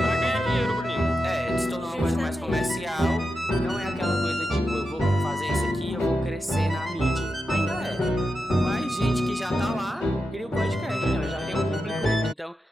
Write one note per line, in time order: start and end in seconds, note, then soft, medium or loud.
0.00 0.17 E2 medium
0.00 0.30 B2 medium
0.00 0.17 E3 medium
0.00 0.17 G3 medium
0.00 0.17 B3 medium
0.00 0.18 B3 medium
0.00 0.17 E4 medium
0.00 0.18 G4 medium
0.00 0.36 E5 loud
0.31 0.44 A2 medium
0.31 0.45 C5 medium
0.45 0.67 B1 medium
0.45 0.68 B1 medium
0.45 0.80 G2 medium
0.45 0.67 B2 medium
0.45 0.67 E3 medium
0.45 0.67 G3 medium
0.45 0.68 B3 medium
0.45 0.68 E4 medium
0.45 0.68 G4 medium
0.45 0.81 B4 medium
0.83 1.68 B2 medium
0.83 1.69 E5 medium
0.96 1.18 E2 medium
0.96 1.17 E3 medium
0.96 1.17 G3 medium
0.96 1.18 G3 medium
0.96 1.18 B3 medium
0.96 1.18 E4 medium
0.96 1.18 G4 medium
1.47 1.69 B1 medium
1.47 1.69 B2 medium
1.47 1.69 E3 medium
1.47 1.68 G3 medium
1.47 1.69 G3 medium
1.47 1.69 B3 medium
1.47 1.69 E4 medium
1.47 1.69 G4 medium
1.97 2.19 E2 medium
1.97 2.19 E3 medium
1.97 2.19 G3 medium
1.97 2.19 B3 medium
1.97 2.19 E4 medium
1.97 2.19 G4 medium
2.48 2.70 B1 medium
2.48 2.69 B2 medium
2.48 2.69 E3 medium
2.48 2.69 G3 medium
2.48 2.69 B3 medium
2.48 2.70 B3 medium
2.48 2.70 E4 medium
2.48 2.70 G4 medium
2.52 2.66 A5 medium
2.70 2.76 B5 medium
2.86 2.93 C6 medium
2.98 3.20 E2 medium
2.98 3.20 E3 medium
2.98 3.19 G3 medium
2.98 3.20 G3 medium
2.98 3.20 B3 medium
2.98 3.20 E4 medium
2.98 3.20 G4 medium
3.03 3.17 B5 medium
3.19 3.33 D#6 medium
3.36 3.50 E6 medium
3.49 3.70 B1 medium
3.49 3.70 B2 medium
3.49 3.70 E3 medium
3.49 3.70 G3 medium
3.49 3.70 B3 medium
3.49 3.70 E4 medium
3.49 3.70 G4 medium
3.49 3.58 G6 loud
3.69 3.83 F#6 medium
3.75 3.99 F1 medium
3.81 3.87 E2 soft
3.85 3.93 F2 medium
3.85 3.92 E6 medium
3.93 3.99 F#2 medium
3.99 4.20 G1 medium
3.99 4.21 G1 medium
3.99 4.21 G2 medium
3.99 4.21 D3 medium
3.99 4.20 G3 medium
3.99 4.21 G3 medium
3.99 4.20 B3 medium
3.99 4.21 B3 medium
3.99 4.20 F4 medium
3.99 4.21 F4 medium
3.99 4.52 F6 loud
4.50 4.70 D2 medium
4.50 4.71 D2 medium
4.50 4.71 D3 medium
4.50 4.71 G3 medium
4.50 4.71 B3 medium
4.50 4.71 F4 medium
4.50 4.58 D6 medium
4.67 4.82 E6 medium
4.85 4.92 D6 medium
4.99 5.20 G1 medium
4.99 5.20 G2 medium
4.99 5.20 D3 medium
4.99 5.20 G3 medium
4.99 5.20 B3 medium
4.99 5.21 B3 medium
4.99 5.20 F4 medium
4.99 5.71 B5 medium
5.48 5.70 D2 medium
5.48 5.70 D3 medium
5.48 5.70 G3 medium
5.48 5.70 B3 medium
5.48 5.70 F4 loud
5.48 5.70 F4 medium
5.75 5.99 A#1 medium
5.82 5.87 A1 soft
5.87 5.93 A#1 medium
5.93 5.99 B1 medium
5.98 6.20 C2 medium
5.98 6.20 C3 medium
5.98 6.20 E3 medium
5.98 6.20 G3 medium
5.98 6.20 C4 medium
5.98 6.21 C4 medium
5.98 6.20 E4 medium
5.98 6.21 G4 medium
6.48 6.70 G1 medium
6.48 6.71 G1 medium
6.48 6.70 G2 medium
6.48 6.70 E3 medium
6.48 6.70 G3 medium
6.48 6.70 C4 medium
6.48 6.70 E4 medium
6.48 6.70 G4 medium
6.48 6.66 A5 medium
6.70 6.85 B5 medium
6.86 6.93 C6 medium
6.99 7.20 C2 medium
6.99 7.20 C3 medium
6.99 7.20 E3 medium
6.99 7.20 G3 medium
6.99 7.20 C4 medium
6.99 7.20 E4 medium
6.99 7.20 G4 medium
6.99 7.17 E6 loud
7.16 7.32 F#6 medium
7.34 7.41 G6 loud
7.49 7.70 G1 medium
7.49 7.70 G2 medium
7.49 7.70 E3 medium
7.49 7.70 G3 medium
7.49 7.70 C4 medium
7.49 7.70 E4 medium
7.49 7.70 G4 medium
7.49 7.65 E6 loud
7.67 7.82 F#6 medium
7.76 7.99 A1 medium
7.80 7.87 G#1 soft
7.84 7.93 A1 medium
7.84 7.99 G6 medium
7.93 7.99 A#1 medium
7.98 8.20 B1 medium
7.98 8.21 B1 medium
7.98 8.20 B2 medium
7.98 8.20 D#3 medium
7.98 8.20 F#3 medium
7.98 8.21 F#3 medium
7.98 8.21 B3 medium
7.98 8.21 D#4 medium
7.98 8.21 F#4 medium
7.98 8.08 F#6 medium
8.17 8.32 D#6 medium
8.35 8.51 E6 medium
8.49 8.71 F#1 medium
8.49 8.71 F#2 medium
8.49 8.71 D#3 medium
8.49 8.71 F#3 medium
8.49 8.71 B3 medium
8.49 8.71 D#4 medium
8.49 8.71 F#4 medium
8.49 8.86 D#6 medium
8.88 9.72 D#6 medium
9.00 9.22 B1 medium
9.00 9.22 B2 medium
9.00 9.22 D#3 medium
9.00 9.22 F#3 medium
9.00 9.22 B3 medium
9.00 9.22 D#4 medium
9.00 9.22 F#4 medium
9.50 9.72 F#1 medium
9.50 9.72 F#2 medium
9.50 9.72 D#3 medium
9.50 9.72 F#3 medium
9.50 9.72 B3 medium
9.50 9.72 D#4 medium
9.50 9.72 F#4 medium
10.01 10.23 C2 medium
10.01 10.23 C3 medium
10.01 10.23 E3 medium
10.01 10.22 G3 medium
10.01 10.23 G3 medium
10.01 10.23 C4 medium
10.01 10.23 E4 medium
10.01 10.23 G4 medium
10.51 10.73 G1 medium
10.51 10.74 G1 medium
10.51 10.68 G2 medium
10.51 10.73 G2 medium
10.51 10.73 E3 medium
10.51 10.73 G3 medium
10.51 10.73 C4 medium
10.51 10.73 E4 medium
10.51 10.74 G4 medium
10.56 10.70 B5 medium
10.68 10.84 A2 medium
10.68 10.86 C6 medium
10.85 11.00 C3 medium
10.89 11.04 E6 medium
11.00 11.24 C2 medium
11.00 11.08 C3 medium
11.00 11.24 C3 medium
11.00 11.24 E3 medium
11.00 11.24 G3 medium
11.00 11.24 C4 medium
11.00 11.24 E4 medium
11.00 11.24 G4 medium
11.06 11.13 E6 medium
11.18 11.34 D#3 medium
11.22 11.37 F#6 medium
11.36 11.52 E3 medium
11.36 11.53 G6 medium
11.53 11.74 G1 medium
11.53 11.75 G1 medium
11.53 11.74 G2 medium
11.53 11.61 C3 medium
11.53 11.74 E3 medium
11.53 11.74 G3 medium
11.53 11.75 G3 medium
11.53 11.74 C4 medium
11.53 11.75 C4 medium
11.53 11.74 E4 medium
11.53 11.75 G4 medium
11.53 11.62 E6 loud
11.71 11.78 D#3 medium
11.71 11.80 F#6 medium
11.87 12.02 E3 medium
11.87 12.05 G6 medium
12.02 12.24 A1 medium
12.02 12.24 A2 medium
12.02 12.24 E3 medium
12.02 12.19 E3 medium
12.02 12.24 A3 medium
12.02 12.24 C4 medium
12.02 12.24 E4 loud
12.02 12.24 A4 medium
12.02 12.21 A6 loud
12.21 12.34 D#3 medium
12.21 12.34 F#6 medium